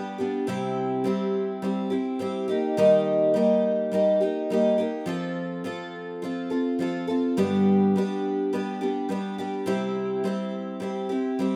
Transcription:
twelve-string acoustic guitar
Already playing: G3 B3 D4 G4
0.18 G3 B3 D4 G4
0.47 C3 G3 C4 E4 G4
1.04 G3 C4 E4 G4
1.62 G3 C4 E4 G4
1.90 C4 E4 G4
2.19 G3 C4 E4 G4
2.48 A#3 D#4 G4
2.77 D#3 G3 A#3 D#4 G4
3.34 G3 A#3 D#4 G4
3.91 G3 A#3 D#4 G4
4.21 A#3 D#4 G4
4.50 G3 A#3 D#4 G4
4.78 A#3 D#4 G4
5.06 F3 C4 F4 A4
5.64 F3 C4 F4 A4
6.22 F3 C4 F4 A4
6.50 C4 F4 A4
6.79 F3 C4 F4 A4
7.08 C4 F4 A4
7.37 G2 D3 G3 B3 D4 G4
7.96 G3 B3 D4 G4
8.53 G3 B3 D4 G4
8.81 G3 B3 D4 G4
9.09 G3 B3 D4 G4
9.38 G3 B3 D4 G4
9.66 C3 G3 C4 E4 G4
10.24 G3 C4 E4 G4
10.80 G3 C4 E4 G4
11.09 C4 E4 G4
11.39 G3 C4 E4 G4

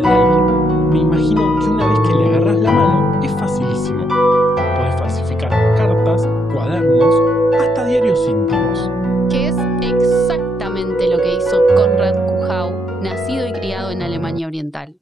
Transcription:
harp
Already playing: D#4 D#5
0.03 B1 B2 F#5 B5
0.26 D#3
0.48 A#3
0.69 F#4
0.92 D#4
1.15 A#4
1.36 D#5 B5 D#6
1.57 A#4
1.80 A2 A5 C#6
2.04 E3
2.26 A3
2.47 G#4
2.66 G1 G2 G5 B5
2.90 D3
3.13 G3
3.37 B3
3.62 F#4
3.85 G4
4.10 B4 B5 D6
4.32 G4
4.57 F2 E5 G5
4.81 C3
5.05 A3
5.30 C4
5.50 A1 A2 E5 A5
5.73 E3
5.98 B3
6.23 C#4
6.50 E4
6.76 B4
7.00 C#5 A5 C#6
7.27 B4
7.52 C#5 E5 A5
7.77 B4
8.01 E4
8.26 C#4
8.48 B1 B2
8.53 D5 A5
8.78 F#3
9.04 B3
9.31 D4
9.57 F#4 D5 G#5
9.85 B4
10.11 F#4
10.38 D4
10.65 F#4 A#4
10.90 B4
11.18 F#4 C#5
11.45 D4 B4
11.68 F#2 C#5
11.93 G#3
12.17 A#3
12.41 C#4
12.64 G#4
12.88 A#4
13.10 G#4 E5
13.31 A#4
13.54 G#4 D#5
13.77 A#3
14.00 C#3
14.22 G#3

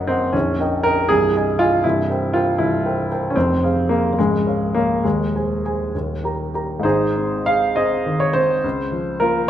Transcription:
grand piano
Already playing: F#1 F#2 A#4 D#5 F#5
0.07 C4 A#4 D#5 F#5
0.33 A#0 A#1 C#4
0.60 A#4 D#5 G5
0.83 A#4 D#5 G5
1.09 C1 C2 G#4
1.36 G#4 D#5 G#5
1.59 F4 G#4 D#5 G#5
1.84 C1 C2 E4
2.10 A#4 C5 G5
2.33 F4 A#4 C5 G5
2.58 C1 C2 E4
2.85 A#4 C5 G5
3.11 A#4 C5 G5
3.30 C#4
3.36 F1 F2 C4
3.63 G#4 C5 F5
3.89 A#3 G#4 C5 F5
4.13 A#3
4.19 C#1 C#2 G#3
4.46 A#4 C#5 F5
4.74 A#3 A#4 C#5 F5
5.04 D#1 D#2 G#3
5.36 G#4 C5 G#5
5.65 G#4 C5 G#5
5.95 D#1 D#2
6.24 G4 A#4 A#5
6.54 G4 A#4 A#5
6.80 G#2 C5
6.84 G#1 D#4 G#4
7.16 C4
7.46 G#4 F5
7.76 C4 G#4 C5 D#5
8.06 D#3
8.20 C#5
8.33 C4 C5
8.64 C#2
8.92 F3
9.20 A#3 F4 A#4

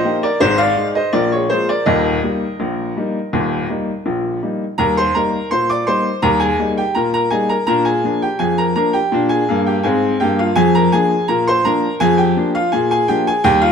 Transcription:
upright piano
Already playing: C5 D#5
0.05 A#3 D#4 G4
0.23 A#4 D5
0.40 G#1 G#2 G#4 C5
0.58 D5 F5
0.77 G#3 D#4 G#4
0.95 C5 D#5
1.13 A#1 A#2 A#4 D5
1.32 G#4 C#5
1.50 G#3 A#3 F4 G#4 C5
1.69 A#4 D5
1.86 D#1 D#2 A#4 D#5
2.23 G3 A#3 D#4
2.60 A#1 A#2
2.97 G3 A#3 D#4
3.33 D#1 D#2
3.69 G3 A#3 D#4
4.05 A#1 A#2
4.42 G3 A#3 D#4
4.78 D#2 G3 A#4 A#5
4.97 C5 C6
5.15 G3 A#3 D#4 A#4 A#5
5.51 A#2 C5 C6
5.70 D5 D6
5.87 G3 A#3 D#4 C5 C6
6.22 D#2 G3 A#4 A#5
6.40 G#4 G#5
6.59 G3 A#3 D#4
6.77 G4 G5
6.95 A#2 A#4 A#5
7.14 A#4 A#5
7.31 G3 A#3 D#4 G#4 G#5
7.49 A#4 A#5
7.67 A#2 D4 A#4 A#5
7.85 G#4 G#5
8.04 F3 A#3 D4
8.22 G4 G5
8.39 F2 G#4 G#5
8.58 A#4 A#5
8.76 F3 A#3 D4 A#4 A#5
8.93 G4 G5
9.12 A#2 D4
9.29 G#4 G#5
9.48 G2 A#3
9.67 G4 G5
9.83 G#2 C4 G#4 F5 G#5
10.20 G2 A#3 G4 G5
10.39 F4 F5
10.56 F2 G#4 G#5
10.75 A#4 A#5
10.92 F3 A#3 D4 G#4 G#5
11.28 A#2 A#4 A#5
11.47 C5 C6
11.65 F3 A#3 D4 A#4 A#5
12.00 F2 G#4 G#5
12.18 G4 G5
12.37 F3 A#3 D4
12.55 F4 F5
12.72 A#2 G#4 G#5
12.91 G#4 G#5
13.08 F3 A#3 D4 G4 G5
13.27 G#4 G#5
13.44 D#2 G3 G4 G5
13.62 F4 F5

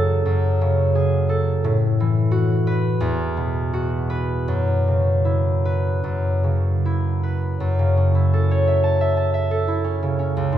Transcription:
harp
Already playing: F#2 C#3 G#4 A4
0.26 F#2
0.61 C#3
0.95 G#4
1.29 A4
1.64 A2
2.00 E3
2.31 F#4
2.67 B4
3.00 E2
3.37 B2
3.73 F#4
4.10 B4
4.48 F#2
4.88 C#3
5.25 E4
5.65 B4
6.04 F#2
6.44 C#3
6.85 E4
7.23 B4
7.60 F#2
7.79 C#3
7.97 C#4
8.15 E4
8.33 A4
8.51 C#5
8.67 E5
8.83 A5
9.01 E5
9.17 A5
9.34 E5
9.51 A4
9.68 E4
9.84 C#4
10.03 C#3
10.19 C#4
10.37 C#2
10.52 G#2

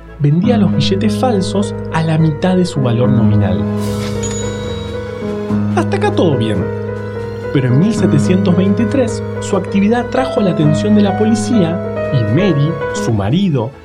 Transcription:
grand piano
0.44 G#2
0.73 B4
1.04 G#3
1.32 B4
1.62 A#4
1.91 B4
2.20 A#4
2.48 B4
2.76 G#3
3.04 G#2
3.31 B4
3.59 G#3
3.86 B4
4.15 A#4
4.42 B4
4.68 A#4
4.93 B4
5.21 G#3
5.50 G#2
5.77 B4
6.05 G#3
6.32 B4
6.61 A#4
6.88 B4
7.15 A#4
7.44 B4
7.69 G#3
7.97 G#2
8.24 B4
8.52 G#3
8.79 B4
9.08 A#4
9.36 B4
9.67 A#4
10.00 B4
10.16 E5
10.36 G#3
10.63 G#2 D#5
10.98 B4
11.09 F#5
11.27 G#3
11.53 B4 E5
11.84 A#4
11.96 D#5
12.13 B4
12.39 A#4 C#5
12.68 B4
12.81 B4
12.96 G#3

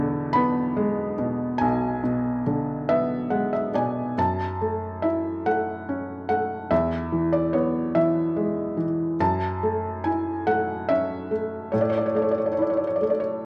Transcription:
felt piano
Already playing: E2 B2 D3 E5
0.33 B3 B5
0.77 G#3
1.19 B2
1.58 B1 G#5
2.04 B2
2.47 D3
2.89 B3 E5
3.30 G#3 F#5
3.53 E5
3.74 B2 D5 G#5
4.18 F#2 A5
4.62 A3
5.02 E4 E5
5.46 A3 F#5
5.89 C#4
6.29 A3 F#5
6.71 E2 E5
7.12 E3
7.33 D5
7.53 B3 C#5
7.95 E3 E5
8.36 G#3
8.77 E3
9.20 F#2 A5
9.63 A3
10.04 E4 G#5
10.47 A3 F#5
10.89 C#4 E5
11.31 A3
11.72 A2 C#5
11.81 D5
11.90 C#5
11.98 D5
12.06 C#5
12.15 A3 D5
12.22 C#5
12.31 D5
12.38 C#5
12.46 D5
12.53 C#5
12.58 E4 D5
12.70 C#5
12.77 D5
12.87 C#5
12.96 D5
13.01 A3 C#5
13.10 D5
13.20 C#5

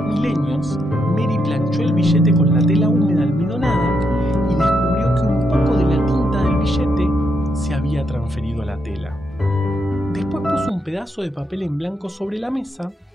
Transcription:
harp
Already playing: G2 D3 G3 B3 D4 B4 E5 B5 E6
0.00 D5 D6
0.22 C4
0.46 B3
0.70 G3
0.91 A2 C5 C6
1.16 F#3
1.38 D4
1.60 F#3
1.83 E3
2.05 F#3
2.28 A3
2.51 D4
2.74 F#3
2.95 G3
3.18 D4
3.41 F#3
3.62 B1 B4 B5
3.85 G3
4.10 B3
4.34 G3
4.59 F#3 E5 E6
4.81 G3
5.04 B2
5.29 D4
5.52 C2 D5 D6
5.75 G3
5.98 A3 C5 C6
6.22 G3
6.41 D2 F#3 A3 D4
6.45 D5 D6
9.39 G2 B4 B5
9.64 G3
9.91 B3
10.18 G3
10.44 F#3 E5 E6

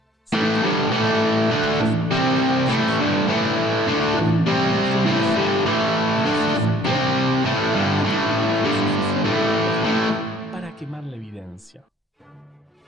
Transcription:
overdriven electric guitar
0.33 A2 E3 A3
0.62 G2 D3 G3
0.90 A2 E3 A3
1.51 D3 A3 D4
1.81 A2 E3
2.11 C3 G3 C4
2.69 A2 E3 A3
2.99 G2 D3 G3
3.28 A2 E3 A3
3.87 D3 A3 D4
4.17 A2 E3
4.46 C3 G3 C4
5.05 A2 E3 A3
5.35 G2 D3 G3
5.66 A2 E3 A3
6.25 D3 A3 D4
6.55 A2 E3
6.85 C3 G3 C4
7.44 A2 E3 A3
7.74 G2 D3 G3
8.04 A2 E3 A3
8.64 G2 D3 G3
9.24 A2 E3 A3
9.84 A2 E3 A3

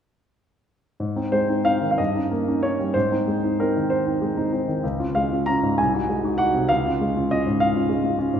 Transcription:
grand piano
1.00 G#2
1.16 C4 D#4
1.32 G#3 C5
1.49 C4 D#4
1.65 C4 D#4 F5
1.82 D#3
1.91 F5
1.98 G2 D#5
2.16 C#4 D#4
2.31 A#3
2.48 C#4 D#4
2.63 C#4 D#4 C#5
2.80 G3
2.94 G#2 C5
3.12 C4 D#4
3.27 G#3
3.44 C4 D#4
3.60 C4 D#4 A#4
3.76 D#3
3.90 C5
4.07 C4 D#4
4.22 G#3
4.37 C4 D#4
4.52 C4 D#4
4.68 D#3
4.83 C#2
4.99 C#4 F4
5.15 G#3 F5
5.31 C#4 F4
5.46 C#4 F4 A#5
5.63 G#2
5.78 C2 G#5
5.94 D#4 F#4
6.09 G#3
6.24 D#4 F#4
6.38 D#4 F#4 F#5
6.54 C3
6.69 C#2 F5
6.85 C#4 F4
7.01 G#3
7.16 C#4 F4
7.31 C#4 F4 D#5
7.46 G#2
7.60 F5
7.76 C#4 F4
7.89 G#3
8.04 C#4 F4
8.19 C#4 F4
8.34 G#2

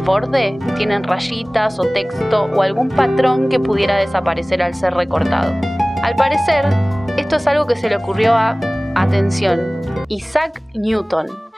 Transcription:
nylon-string guitar
Already playing: C3 E3 C4 G4
0.60 C3 F3
0.65 B3 D5
1.83 B4
2.13 C3 E3
2.18 C4 A4
2.90 C3 E3
2.95 C4 G4
3.73 E2 G3
3.80 C4 C5
5.15 F2 G#3
5.22 C4 D5
5.43 E5
5.63 F5
5.79 G#5
5.97 F5
6.18 A5
6.34 G#5
6.52 F5
6.62 G2
6.67 F3 B3
6.71 E5
7.08 D5
7.83 F5
8.14 A2 E3
8.20 C4 E5
8.62 D5
8.96 G2 E3
9.02 B3
9.49 B4
9.86 C3 E3
9.92 C4
9.96 C5

